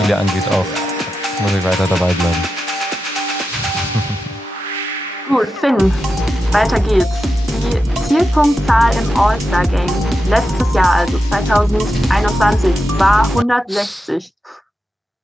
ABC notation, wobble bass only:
X:1
M:4/4
L:1/16
Q:"Swing 16ths" 1/4=125
K:Gm
V:1 name="Wobble bass" clef=bass
z16 | z16 | z16 | G,,,3 B,,,4 G,,,3 z4 G,,,2- |
G,,, F,,,2 z4 G,,,2 G,,,3 G,,,2 G,,,2 | G,,,3 B,,,4 G,,,3 z4 G,,,2- | G,,, F,,,2 F,,,4 G,,,4 _A,,,2 G,,,2 G,, |]